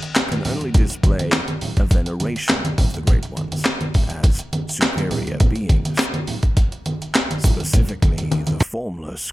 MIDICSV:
0, 0, Header, 1, 2, 480
1, 0, Start_track
1, 0, Tempo, 582524
1, 1572, Time_signature, 4, 2, 24, 8
1, 7111, End_track
2, 0, Start_track
2, 0, Title_t, "Drums"
2, 21, Note_on_c, 9, 42, 54
2, 103, Note_off_c, 9, 42, 0
2, 127, Note_on_c, 9, 39, 83
2, 132, Note_on_c, 9, 42, 90
2, 134, Note_on_c, 9, 38, 111
2, 138, Note_on_c, 9, 62, 30
2, 210, Note_off_c, 9, 39, 0
2, 214, Note_off_c, 9, 42, 0
2, 216, Note_off_c, 9, 38, 0
2, 220, Note_off_c, 9, 62, 0
2, 262, Note_on_c, 9, 42, 59
2, 262, Note_on_c, 9, 63, 70
2, 344, Note_off_c, 9, 42, 0
2, 344, Note_off_c, 9, 63, 0
2, 370, Note_on_c, 9, 46, 86
2, 375, Note_on_c, 9, 62, 37
2, 375, Note_on_c, 9, 64, 76
2, 452, Note_off_c, 9, 46, 0
2, 457, Note_off_c, 9, 62, 0
2, 457, Note_off_c, 9, 64, 0
2, 502, Note_on_c, 9, 63, 45
2, 503, Note_on_c, 9, 42, 47
2, 585, Note_off_c, 9, 42, 0
2, 585, Note_off_c, 9, 63, 0
2, 612, Note_on_c, 9, 42, 82
2, 614, Note_on_c, 9, 36, 112
2, 619, Note_on_c, 9, 64, 71
2, 695, Note_off_c, 9, 42, 0
2, 697, Note_off_c, 9, 36, 0
2, 701, Note_off_c, 9, 64, 0
2, 741, Note_on_c, 9, 42, 53
2, 823, Note_off_c, 9, 42, 0
2, 852, Note_on_c, 9, 62, 32
2, 852, Note_on_c, 9, 63, 67
2, 853, Note_on_c, 9, 36, 87
2, 855, Note_on_c, 9, 42, 67
2, 934, Note_off_c, 9, 62, 0
2, 934, Note_off_c, 9, 63, 0
2, 935, Note_off_c, 9, 36, 0
2, 937, Note_off_c, 9, 42, 0
2, 983, Note_on_c, 9, 42, 62
2, 983, Note_on_c, 9, 63, 65
2, 1066, Note_off_c, 9, 42, 0
2, 1066, Note_off_c, 9, 63, 0
2, 1088, Note_on_c, 9, 39, 88
2, 1093, Note_on_c, 9, 42, 86
2, 1095, Note_on_c, 9, 38, 107
2, 1170, Note_off_c, 9, 39, 0
2, 1176, Note_off_c, 9, 42, 0
2, 1177, Note_off_c, 9, 38, 0
2, 1218, Note_on_c, 9, 42, 55
2, 1221, Note_on_c, 9, 63, 70
2, 1301, Note_off_c, 9, 42, 0
2, 1303, Note_off_c, 9, 63, 0
2, 1329, Note_on_c, 9, 46, 77
2, 1336, Note_on_c, 9, 64, 70
2, 1412, Note_off_c, 9, 46, 0
2, 1418, Note_off_c, 9, 64, 0
2, 1456, Note_on_c, 9, 42, 59
2, 1458, Note_on_c, 9, 36, 82
2, 1538, Note_off_c, 9, 42, 0
2, 1541, Note_off_c, 9, 36, 0
2, 1573, Note_on_c, 9, 36, 105
2, 1574, Note_on_c, 9, 42, 89
2, 1655, Note_off_c, 9, 36, 0
2, 1656, Note_off_c, 9, 42, 0
2, 1698, Note_on_c, 9, 42, 56
2, 1781, Note_off_c, 9, 42, 0
2, 1813, Note_on_c, 9, 42, 73
2, 1815, Note_on_c, 9, 63, 67
2, 1895, Note_off_c, 9, 42, 0
2, 1898, Note_off_c, 9, 63, 0
2, 1945, Note_on_c, 9, 42, 56
2, 2027, Note_off_c, 9, 42, 0
2, 2049, Note_on_c, 9, 39, 87
2, 2054, Note_on_c, 9, 42, 85
2, 2056, Note_on_c, 9, 38, 105
2, 2058, Note_on_c, 9, 62, 31
2, 2131, Note_off_c, 9, 39, 0
2, 2136, Note_off_c, 9, 42, 0
2, 2138, Note_off_c, 9, 38, 0
2, 2141, Note_off_c, 9, 62, 0
2, 2180, Note_on_c, 9, 63, 70
2, 2182, Note_on_c, 9, 42, 60
2, 2263, Note_off_c, 9, 63, 0
2, 2264, Note_off_c, 9, 42, 0
2, 2291, Note_on_c, 9, 36, 91
2, 2291, Note_on_c, 9, 46, 87
2, 2294, Note_on_c, 9, 64, 81
2, 2373, Note_off_c, 9, 46, 0
2, 2374, Note_off_c, 9, 36, 0
2, 2376, Note_off_c, 9, 64, 0
2, 2422, Note_on_c, 9, 42, 45
2, 2424, Note_on_c, 9, 63, 48
2, 2505, Note_off_c, 9, 42, 0
2, 2506, Note_off_c, 9, 63, 0
2, 2531, Note_on_c, 9, 42, 86
2, 2534, Note_on_c, 9, 36, 111
2, 2537, Note_on_c, 9, 62, 37
2, 2537, Note_on_c, 9, 64, 75
2, 2614, Note_off_c, 9, 42, 0
2, 2616, Note_off_c, 9, 36, 0
2, 2619, Note_off_c, 9, 62, 0
2, 2619, Note_off_c, 9, 64, 0
2, 2659, Note_on_c, 9, 42, 52
2, 2741, Note_off_c, 9, 42, 0
2, 2771, Note_on_c, 9, 63, 68
2, 2776, Note_on_c, 9, 42, 68
2, 2854, Note_off_c, 9, 63, 0
2, 2859, Note_off_c, 9, 42, 0
2, 2900, Note_on_c, 9, 42, 58
2, 2903, Note_on_c, 9, 63, 65
2, 2982, Note_off_c, 9, 42, 0
2, 2985, Note_off_c, 9, 63, 0
2, 3006, Note_on_c, 9, 39, 77
2, 3011, Note_on_c, 9, 42, 75
2, 3013, Note_on_c, 9, 38, 105
2, 3088, Note_off_c, 9, 39, 0
2, 3094, Note_off_c, 9, 42, 0
2, 3095, Note_off_c, 9, 38, 0
2, 3136, Note_on_c, 9, 42, 57
2, 3138, Note_on_c, 9, 63, 73
2, 3219, Note_off_c, 9, 42, 0
2, 3221, Note_off_c, 9, 63, 0
2, 3249, Note_on_c, 9, 46, 76
2, 3251, Note_on_c, 9, 64, 65
2, 3254, Note_on_c, 9, 36, 96
2, 3331, Note_off_c, 9, 46, 0
2, 3334, Note_off_c, 9, 64, 0
2, 3336, Note_off_c, 9, 36, 0
2, 3376, Note_on_c, 9, 42, 54
2, 3458, Note_off_c, 9, 42, 0
2, 3489, Note_on_c, 9, 62, 39
2, 3491, Note_on_c, 9, 36, 119
2, 3491, Note_on_c, 9, 42, 88
2, 3572, Note_off_c, 9, 62, 0
2, 3574, Note_off_c, 9, 36, 0
2, 3574, Note_off_c, 9, 42, 0
2, 3616, Note_on_c, 9, 42, 56
2, 3698, Note_off_c, 9, 42, 0
2, 3731, Note_on_c, 9, 42, 72
2, 3731, Note_on_c, 9, 62, 30
2, 3731, Note_on_c, 9, 63, 71
2, 3813, Note_off_c, 9, 62, 0
2, 3813, Note_off_c, 9, 63, 0
2, 3814, Note_off_c, 9, 42, 0
2, 3866, Note_on_c, 9, 42, 52
2, 3948, Note_off_c, 9, 42, 0
2, 3968, Note_on_c, 9, 39, 86
2, 3973, Note_on_c, 9, 42, 91
2, 3975, Note_on_c, 9, 38, 109
2, 4051, Note_off_c, 9, 39, 0
2, 4056, Note_off_c, 9, 42, 0
2, 4058, Note_off_c, 9, 38, 0
2, 4095, Note_on_c, 9, 63, 71
2, 4103, Note_on_c, 9, 42, 60
2, 4177, Note_off_c, 9, 63, 0
2, 4185, Note_off_c, 9, 42, 0
2, 4210, Note_on_c, 9, 46, 79
2, 4212, Note_on_c, 9, 64, 84
2, 4292, Note_off_c, 9, 46, 0
2, 4294, Note_off_c, 9, 64, 0
2, 4341, Note_on_c, 9, 63, 48
2, 4343, Note_on_c, 9, 42, 47
2, 4423, Note_off_c, 9, 63, 0
2, 4426, Note_off_c, 9, 42, 0
2, 4449, Note_on_c, 9, 42, 84
2, 4453, Note_on_c, 9, 36, 106
2, 4453, Note_on_c, 9, 62, 37
2, 4453, Note_on_c, 9, 64, 79
2, 4532, Note_off_c, 9, 42, 0
2, 4536, Note_off_c, 9, 36, 0
2, 4536, Note_off_c, 9, 62, 0
2, 4536, Note_off_c, 9, 64, 0
2, 4577, Note_on_c, 9, 42, 49
2, 4660, Note_off_c, 9, 42, 0
2, 4688, Note_on_c, 9, 63, 62
2, 4692, Note_on_c, 9, 36, 85
2, 4694, Note_on_c, 9, 42, 71
2, 4770, Note_off_c, 9, 63, 0
2, 4774, Note_off_c, 9, 36, 0
2, 4776, Note_off_c, 9, 42, 0
2, 4821, Note_on_c, 9, 63, 65
2, 4822, Note_on_c, 9, 42, 65
2, 4903, Note_off_c, 9, 63, 0
2, 4904, Note_off_c, 9, 42, 0
2, 4929, Note_on_c, 9, 39, 79
2, 4934, Note_on_c, 9, 42, 85
2, 4936, Note_on_c, 9, 38, 108
2, 5011, Note_off_c, 9, 39, 0
2, 5017, Note_off_c, 9, 42, 0
2, 5018, Note_off_c, 9, 38, 0
2, 5057, Note_on_c, 9, 63, 75
2, 5058, Note_on_c, 9, 42, 55
2, 5140, Note_off_c, 9, 63, 0
2, 5141, Note_off_c, 9, 42, 0
2, 5170, Note_on_c, 9, 46, 83
2, 5174, Note_on_c, 9, 64, 68
2, 5252, Note_off_c, 9, 46, 0
2, 5256, Note_off_c, 9, 64, 0
2, 5296, Note_on_c, 9, 42, 59
2, 5298, Note_on_c, 9, 36, 87
2, 5378, Note_off_c, 9, 42, 0
2, 5380, Note_off_c, 9, 36, 0
2, 5411, Note_on_c, 9, 42, 86
2, 5412, Note_on_c, 9, 36, 112
2, 5494, Note_off_c, 9, 42, 0
2, 5495, Note_off_c, 9, 36, 0
2, 5538, Note_on_c, 9, 42, 54
2, 5621, Note_off_c, 9, 42, 0
2, 5651, Note_on_c, 9, 42, 73
2, 5652, Note_on_c, 9, 62, 31
2, 5652, Note_on_c, 9, 63, 64
2, 5733, Note_off_c, 9, 42, 0
2, 5734, Note_off_c, 9, 62, 0
2, 5734, Note_off_c, 9, 63, 0
2, 5783, Note_on_c, 9, 42, 53
2, 5865, Note_off_c, 9, 42, 0
2, 5888, Note_on_c, 9, 39, 92
2, 5893, Note_on_c, 9, 42, 92
2, 5895, Note_on_c, 9, 38, 106
2, 5971, Note_off_c, 9, 39, 0
2, 5976, Note_off_c, 9, 42, 0
2, 5978, Note_off_c, 9, 38, 0
2, 6020, Note_on_c, 9, 63, 67
2, 6021, Note_on_c, 9, 42, 63
2, 6102, Note_off_c, 9, 63, 0
2, 6104, Note_off_c, 9, 42, 0
2, 6131, Note_on_c, 9, 36, 100
2, 6131, Note_on_c, 9, 46, 87
2, 6132, Note_on_c, 9, 62, 35
2, 6132, Note_on_c, 9, 64, 86
2, 6213, Note_off_c, 9, 46, 0
2, 6214, Note_off_c, 9, 36, 0
2, 6214, Note_off_c, 9, 62, 0
2, 6214, Note_off_c, 9, 64, 0
2, 6260, Note_on_c, 9, 63, 48
2, 6264, Note_on_c, 9, 42, 46
2, 6343, Note_off_c, 9, 63, 0
2, 6346, Note_off_c, 9, 42, 0
2, 6372, Note_on_c, 9, 42, 87
2, 6374, Note_on_c, 9, 36, 107
2, 6375, Note_on_c, 9, 64, 78
2, 6455, Note_off_c, 9, 42, 0
2, 6457, Note_off_c, 9, 36, 0
2, 6458, Note_off_c, 9, 64, 0
2, 6498, Note_on_c, 9, 42, 54
2, 6581, Note_off_c, 9, 42, 0
2, 6610, Note_on_c, 9, 62, 29
2, 6610, Note_on_c, 9, 63, 64
2, 6612, Note_on_c, 9, 36, 90
2, 6613, Note_on_c, 9, 42, 68
2, 6693, Note_off_c, 9, 62, 0
2, 6693, Note_off_c, 9, 63, 0
2, 6694, Note_off_c, 9, 36, 0
2, 6695, Note_off_c, 9, 42, 0
2, 6740, Note_on_c, 9, 42, 63
2, 6742, Note_on_c, 9, 63, 65
2, 6822, Note_off_c, 9, 42, 0
2, 6825, Note_off_c, 9, 63, 0
2, 6851, Note_on_c, 9, 48, 51
2, 6853, Note_on_c, 9, 42, 77
2, 6934, Note_off_c, 9, 48, 0
2, 6935, Note_off_c, 9, 42, 0
2, 6977, Note_on_c, 9, 42, 59
2, 6979, Note_on_c, 9, 63, 74
2, 7059, Note_off_c, 9, 42, 0
2, 7062, Note_off_c, 9, 63, 0
2, 7111, End_track
0, 0, End_of_file